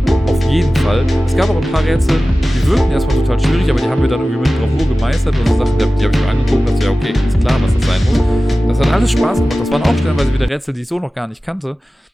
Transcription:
0.03 reed electric piano C4 E4, kick, closed hi-hat
0.07 fingered electric bass F1, reed electric piano G4 A4
0.27 closed hi-hat
0.41 closed hi-hat
0.62 closed hi-hat
0.75 snare, closed hi-hat
1.04 reed electric piano C4 E4
1.09 reed electric piano G4 A4, closed hi-hat
1.28 closed hi-hat
1.42 closed hi-hat
1.63 snare
1.75 fingered electric bass F1, snare, closed hi-hat
1.96 kick
2.09 fingered electric bass F1, snare, closed hi-hat
2.29 kick
2.43 snare, open hi-hat
2.63 kick
2.73 reed electric piano C4 E4
2.77 reed electric piano G4 A4, kick, closed hi-hat
3.10 fingered electric bass G1, closed hi-hat
3.44 snare, closed hi-hat
3.74 reed electric piano C4 E4, closed hi-hat
3.79 reed electric piano G4 A4
3.98 kick
4.45 fingered electric bass D2, snare, closed hi-hat
4.79 fingered electric bass F1, closed hi-hat
4.99 closed hi-hat
5.13 closed hi-hat
5.33 snare
5.43 fingered electric bass G1, reed electric piano A#3 D4, kick, closed hi-hat
5.48 reed electric piano F4 A4
5.66 closed hi-hat
5.80 closed hi-hat
5.99 closed hi-hat
6.13 snare, closed hi-hat
6.44 reed electric piano A#3 D4, closed hi-hat
6.49 reed electric piano F4 G4
6.67 closed hi-hat
6.81 closed hi-hat
7.02 snare
7.15 fingered electric bass G1, snare, closed hi-hat
7.35 kick
7.49 fingered electric bass G1, snare, closed hi-hat
7.68 kick
7.82 snare, open hi-hat
8.02 kick
8.12 reed electric piano A#3 D4, kick, closed hi-hat
8.17 reed electric piano F4 A4
8.49 fingered electric bass A1, closed hi-hat
8.83 snare, closed hi-hat
9.14 reed electric piano A#3 D4, closed hi-hat
9.19 reed electric piano F4 A4
9.37 kick
9.51 closed hi-hat
9.72 snare
9.84 fingered electric bass E2, snare, closed hi-hat
10.18 fingered electric bass G1, closed hi-hat

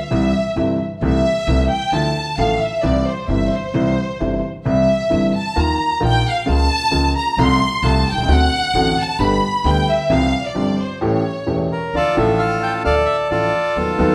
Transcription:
Already playing: violin section E5
0.11 grand piano C2 C3 E3 G3 E4, upright bass C2
0.56 upright bass G1, grand piano G1 G2 C3 E3 G3 E4
1.01 upright bass C2, grand piano C2 C3 E3 A3 E4, violin section E5
1.47 upright bass C2, grand piano C2 C3 E3 A3 E4
1.72 violin section G5
1.92 upright bass D2, grand piano D2 D3 F3 A3 E4, violin section A5
2.38 upright bass A1, grand piano A1 A2 D3 F3 A3 E4, violin section F5
2.61 violin section E5
2.83 grand piano C2 C3 E3 G3 E4, upright bass C2, violin section D5
3.07 violin section C5
3.28 upright bass G1, grand piano G1 G2 C3 E3 G3 E4, violin section E5
3.52 violin section C5
3.74 upright bass C2, grand piano C2 C3 E3 G3 E4
4.20 grand piano G1 G2 C3 E3 G3 E4, upright bass G1
4.65 grand piano C2 C3 E3 G3 E4, upright bass C2, violin section E5
5.10 grand piano G1 G2 C3 E3 G3 E4, upright bass G1
5.37 violin section A5
5.56 grand piano D#2 D#3 F3 A#3 F4, upright bass D#2, violin section A#5
6.00 grand piano A#1 A#2 D#3 F3 A#3 F4, upright bass A#1
6.05 violin section G5
6.28 violin section F5
6.46 grand piano C#2 C#3 F3 A#3 F4, upright bass C#2
6.51 violin section A5
6.91 grand piano C#2 C#3 F3 A#3 F4, upright bass C#2
7.17 violin section A#5
7.37 upright bass C2, grand piano C2 C3 F3 A3 F4, violin section C6
7.83 upright bass C2, grand piano C2 C3 F3 A3 F4, violin section A5
8.10 grand piano B1, upright bass B1, violin section G5
8.17 upright bass C2, grand piano C2
8.22 upright bass C#2, grand piano C#2
8.28 upright bass D2, grand piano D2 D3 A3 C4 F#4, violin section F#5
8.74 upright bass A1, grand piano A1 A2 D3 A3 C4 F#4
9.00 violin section A5
9.19 upright bass G1, grand piano G1 G2 D3 G3 B3 G4, violin section B5
9.64 upright bass D2, grand piano D2 D3 G3 B3 G4, violin section G5
9.89 violin section E5
10.10 upright bass C2, grand piano C2 C3 F3 G3 C4 G4, violin section F5
10.46 violin section D5
10.54 grand piano G1 G2 F3 G3 C4 G4, upright bass G1
10.80 violin section C5
11.01 grand piano A1 A2 E3 A3 C#4 G4, violin section C#5
11.47 grand piano E1 E2 E3 A3 C#4 G4
11.72 bandoneon A#4
11.94 upright bass D2, grand piano D2 D3 F3 A3 D4 A4, bandoneon F4 A4 D5
12.15 grand piano A1 A2 F3 A3 D4 A4, upright bass A1, bandoneon E5
12.39 bandoneon F5
12.63 bandoneon G5
12.84 grand piano D2 D3 F3 A3 D4 A4, upright bass D2, bandoneon A4 D5 F5
13.06 bandoneon E5
13.29 upright bass A1, grand piano A1 A2 F3 A3 D4 A4, bandoneon F4 A4 D5
13.76 upright bass D#2, grand piano D#2 D#3 F#3 B3 D#4 A4
13.97 grand piano D#2 D#3 F#3 B3 D#4, upright bass D#2
14.01 grand piano A4

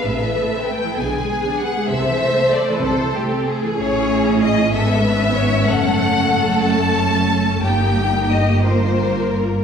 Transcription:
Already playing: violin section B4
0.04 double bass section A1, cello section A2, viola section C3 A4, violin section E5
0.22 viola section E3
0.38 viola section A3
0.54 viola section C4
0.68 viola section A3, violin section G5
0.86 viola section E3
0.98 double bass section B1, cello section B2, viola section D3 G#4, violin section G#4 G#5
1.17 viola section G#3
1.32 viola section B3
1.47 viola section D4
1.58 violin section F#5
1.62 viola section B3
1.77 viola section G#3
1.89 double bass section C2, cello section C3, violin section C5 E5
1.93 viola section C3 A4
2.09 viola section E3
2.25 viola section A3
2.39 viola section C4
2.52 viola section A3, violin section D5
2.69 viola section E3, violin section B4
2.82 double bass section C2, cello section C3, viola section C3, violin section A4 C5
2.99 viola section E3
3.15 viola section A3, violin section G4
3.31 viola section C4
3.46 viola section A3, violin section G#4
3.62 viola section E3
3.77 double bass section A1, cello section A2, viola section C#4 E4, violin section C#5
4.41 violin section D#5
4.73 double bass section G#1, cello section G#2, viola section B3 C#4, violin section A4 E5
5.05 violin section B4
5.35 violin section C#5
5.67 double bass section F#1, cello section F#2, viola section A3, violin section A4 F#5
6.63 viola section C#4, violin section A5
7.63 double bass section G1, cello section G2, viola section A#3 D#4, violin section G4 G5
8.31 violin section D#5
8.63 viola section F4, violin section A#4 C5
9.33 violin section A#4

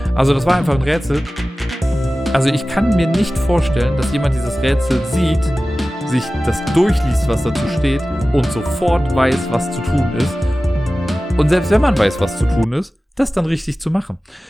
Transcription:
Already playing: tine electric piano D4 F4 A#4, analog synth lead D5
0.05 analog synth bass A#1, synth arpeggio sound F3, kick, closed hi-hat
0.16 synth arpeggio sound A#3, mid tom
0.27 analog synth bass A#1, closed hi-hat
0.38 analog synth bass A#1, synth arpeggio sound D4
0.50 analog synth bass A#1, synth arpeggio sound F3, snare, closed hi-hat
0.61 synth arpeggio sound F4, mid tom
0.71 analog synth bass A#2, synth arpeggio sound F3, kick, closed hi-hat
0.83 synth arpeggio sound F5
0.94 synth arpeggio sound F3, clap, closed hi-hat
1.05 analog synth bass A#1
1.15 analog synth bass A#1, synth arpeggio sound F3, clap, closed hi-hat
1.27 synth arpeggio sound D6, clap
1.38 analog synth bass A#1, synth arpeggio sound F3, clap, closed hi-hat
1.60 analog synth bass A#1, clap, closed hi-hat
1.71 synth arpeggio sound A#3, clap
1.82 analog synth bass C2, analog synth pad C3 G3 E5, tine electric piano C4 E4 G4 C5, analog synth lead E5, kick, closed hi-hat, crash
1.93 mid tom
2.04 analog synth bass C2, closed hi-hat
2.15 analog synth bass C2
2.26 analog synth bass C2, snare, closed hi-hat
2.48 analog synth bass C3, closed hi-hat
2.70 analog synth lead E5, closed hi-hat
2.81 analog synth bass C2
2.92 analog synth bass C2, closed hi-hat
3.14 analog synth bass C2, analog synth lead D5, snare, closed hi-hat
3.36 analog synth bass C2, kick, closed hi-hat
3.58 analog synth bass C2, analog synth lead D5, kick, closed hi-hat
3.69 mid tom
3.80 analog synth bass C2, analog synth lead C5, closed hi-hat
3.91 analog synth bass C2
4.02 analog synth bass C2, analog synth lead E5, snare, closed hi-hat
4.24 analog synth bass C3, kick, closed hi-hat
4.46 analog synth lead D5, closed hi-hat
4.58 analog synth bass C2
4.68 analog synth bass C2, analog synth lead C5, kick, closed hi-hat
4.91 analog synth bass C2, snare, closed hi-hat
5.13 analog synth bass D2, analog synth pad F3 D4, tine electric piano D4 E4 F4 A4, analog synth lead E5, closed hi-hat
5.35 analog synth lead E5, kick, closed hi-hat
5.46 mid tom
5.57 analog synth bass D2, analog synth lead A5, closed hi-hat
5.68 analog synth bass D2
5.79 analog synth bass D2, snare, closed hi-hat
6.01 analog synth bass D3, closed hi-hat
6.23 analog synth lead G5, closed hi-hat
6.34 analog synth bass D2
6.45 analog synth bass D2, closed hi-hat
6.67 analog synth bass D2, snare, closed hi-hat
6.89 analog synth bass D2, analog synth lead F5, kick, closed hi-hat
7.11 analog synth bass D2, analog synth lead E5, kick, closed hi-hat
7.22 mid tom
7.33 analog synth bass D2, closed hi-hat
7.44 analog synth bass D2
7.55 analog synth bass D2, analog synth lead D5, snare, closed hi-hat
7.67 mid tom
7.77 analog synth bass D3, kick, closed hi-hat
7.99 analog synth lead E5, closed hi-hat
8.11 analog synth bass D2
8.21 analog synth bass D2, analog synth lead F5, kick, closed hi-hat, mid tom
8.44 analog synth bass D2, analog synth lead D5, snare, closed hi-hat
8.66 analog synth bass D2, closed hi-hat, cowbell
8.88 analog synth bass F2, tine electric piano C4 D4 F4 A4, analog synth pad A4, analog synth lead F5, kick, closed hi-hat
8.99 mid tom
9.10 analog synth bass F2, closed hi-hat
9.21 analog synth bass F2
9.32 analog synth bass F2, snare, closed hi-hat
9.54 analog synth bass F3, closed hi-hat
9.76 analog synth lead F5, closed hi-hat
9.87 analog synth bass F2
9.98 analog synth bass F2, closed hi-hat
10.20 analog synth bass F2, analog synth lead D5, snare, closed hi-hat
10.42 analog synth bass F2, kick, closed hi-hat
10.64 analog synth bass F2, analog synth lead D5, kick, closed hi-hat
10.75 mid tom
10.86 analog synth bass F2, analog synth lead C5, closed hi-hat
10.97 analog synth bass F2
11.08 analog synth bass F2, analog synth lead E5, snare, closed hi-hat
11.30 analog synth bass F3, kick, closed hi-hat
11.52 analog synth lead D5, closed hi-hat
11.63 analog synth bass F2
11.74 analog synth bass F2, analog synth lead C5, kick, closed hi-hat
11.97 analog synth bass F2, snare, closed hi-hat
12.19 analog synth bass F2, analog synth lead F5, closed hi-hat
12.41 analog synth bass A#1, analog synth pad A#3 F4, tine electric piano A#3 D4 F4 A#4, analog synth lead F5, kick, closed hi-hat
12.52 mid tom

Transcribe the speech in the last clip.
Also das war einfach ein Rätsel. Also ich kann mir nicht vorstellen, dass jemand dieses Rätsel sieht, sich das durchliest, was dazu steht und sofort weiß, was zu tun ist. Und selbst wenn man weiß, was zu tun ist, das dann richtig zu machen.